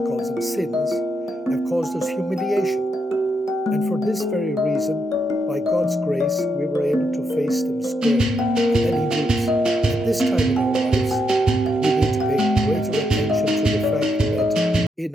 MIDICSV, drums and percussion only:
0, 0, Header, 1, 2, 480
1, 0, Start_track
1, 0, Tempo, 363857
1, 1935, Time_signature, 12, 3, 24, 8
1, 19614, End_track
2, 0, Start_track
2, 0, Title_t, "Shekere"
2, 10583, Note_on_c, 9, 82, 55
2, 10715, Note_off_c, 9, 82, 0
2, 10817, Note_on_c, 9, 82, 71
2, 10949, Note_off_c, 9, 82, 0
2, 11297, Note_on_c, 9, 82, 57
2, 11429, Note_off_c, 9, 82, 0
2, 11542, Note_on_c, 9, 82, 67
2, 11674, Note_off_c, 9, 82, 0
2, 12024, Note_on_c, 9, 82, 58
2, 12156, Note_off_c, 9, 82, 0
2, 12261, Note_on_c, 9, 82, 72
2, 12393, Note_off_c, 9, 82, 0
2, 12740, Note_on_c, 9, 82, 57
2, 12871, Note_off_c, 9, 82, 0
2, 12976, Note_on_c, 9, 82, 76
2, 13108, Note_off_c, 9, 82, 0
2, 13455, Note_on_c, 9, 82, 61
2, 13587, Note_off_c, 9, 82, 0
2, 13698, Note_on_c, 9, 82, 67
2, 13829, Note_off_c, 9, 82, 0
2, 14176, Note_on_c, 9, 82, 55
2, 14308, Note_off_c, 9, 82, 0
2, 14413, Note_on_c, 9, 82, 69
2, 14545, Note_off_c, 9, 82, 0
2, 14892, Note_on_c, 9, 82, 59
2, 15024, Note_off_c, 9, 82, 0
2, 15133, Note_on_c, 9, 82, 74
2, 15265, Note_off_c, 9, 82, 0
2, 15608, Note_on_c, 9, 82, 57
2, 15740, Note_off_c, 9, 82, 0
2, 15856, Note_on_c, 9, 82, 72
2, 15988, Note_off_c, 9, 82, 0
2, 16339, Note_on_c, 9, 82, 58
2, 16471, Note_off_c, 9, 82, 0
2, 16574, Note_on_c, 9, 82, 71
2, 16706, Note_off_c, 9, 82, 0
2, 17059, Note_on_c, 9, 82, 54
2, 17191, Note_off_c, 9, 82, 0
2, 17290, Note_on_c, 9, 82, 70
2, 17422, Note_off_c, 9, 82, 0
2, 17772, Note_on_c, 9, 82, 58
2, 17904, Note_off_c, 9, 82, 0
2, 18014, Note_on_c, 9, 82, 76
2, 18145, Note_off_c, 9, 82, 0
2, 18494, Note_on_c, 9, 82, 57
2, 18626, Note_off_c, 9, 82, 0
2, 18730, Note_on_c, 9, 82, 73
2, 18862, Note_off_c, 9, 82, 0
2, 19209, Note_on_c, 9, 82, 58
2, 19341, Note_off_c, 9, 82, 0
2, 19449, Note_on_c, 9, 82, 71
2, 19581, Note_off_c, 9, 82, 0
2, 19614, End_track
0, 0, End_of_file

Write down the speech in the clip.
calls them sins, have caused us humiliation. And for this very reason, by God's grace, we were able to face them squarely. And then he moves. At this time in our lives, we need to pay greater attention to the fact that, in